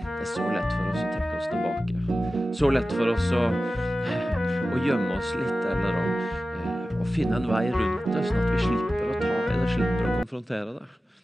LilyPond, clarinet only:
\new Staff \with { instrumentName = "Clarinet" } { \time 9/8 \key ees \minor \tempo 4. = 70 bes'8 d''4 ees''8 ees''8 f''8 r4. | aes'8 bes'4 ces''8 ces''8 ees''8 ces''8 bes'8 ces''8 | bes'2.~ bes'8 r4 | ges'16. bes'32 aes'8 bes'8 ges'8 aes'8 bes'8 ces''8 bes'8 ces''8 | }